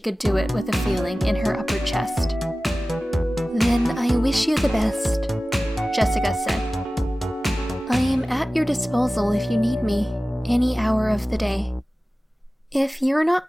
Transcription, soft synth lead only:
0.97 1.08 C#5 medium
1.22 1.66 C#5 loud
1.69 1.95 D5 loud
1.93 2.19 F#5 loud
2.17 2.65 E5 loud
2.65 2.91 D5 loud
2.89 3.85 B4 medium
4.81 5.49 C#5 loud
5.53 5.64 C#5 medium
5.77 7.41 F#5 loud
7.93 11.79 D5 loud

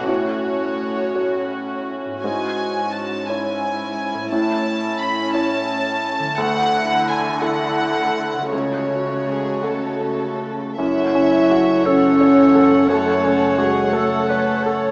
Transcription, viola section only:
0.00 3.29 F#4 medium
0.08 4.28 C#4 soft
3.29 6.37 E4 soft
4.33 6.34 C#4 soft
6.39 7.39 A3 soft
6.39 7.39 E4 medium
7.43 8.50 A3 medium
7.43 8.50 E4 medium
8.52 10.55 A3 soft
8.52 10.55 F#4 soft
10.79 14.92 A3 soft
10.79 14.92 C#5 medium

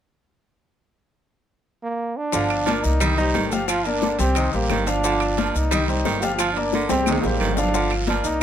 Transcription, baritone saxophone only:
2.33 2.51 D3 medium
2.66 2.84 F3 medium
3.00 3.18 G3 medium
3.35 3.52 D#3 medium
3.69 3.87 F3 medium
4.03 4.20 D3 medium
4.37 4.55 C3 medium
4.71 4.89 D#3 medium
5.05 5.22 D3 medium
5.38 5.56 F3 medium
5.71 5.89 G3 medium
6.05 6.23 D#3 medium
6.40 6.57 F3 medium
6.74 6.92 D3 medium
7.07 7.25 C3 medium
7.40 7.58 D#3 medium
7.75 7.92 D3 medium
8.09 8.27 F3 medium

